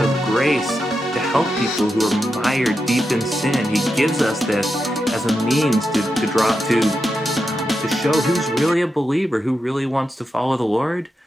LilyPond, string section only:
\new Staff \with { instrumentName = "String section" } { \time 4/4 \key b \minor \tempo 4 = 137 <cis fis ais fis' ais'>1 | <d fis b fis' b'>1~ | <d fis b fis' b'>1 | <cis e a e' a'>1~ |
<cis e a e' a'>1 | }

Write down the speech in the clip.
of grace to help people who are mired deep in sin he gives us this as a means to to draw to um, to show who's really a believer who really wants to follow the Lord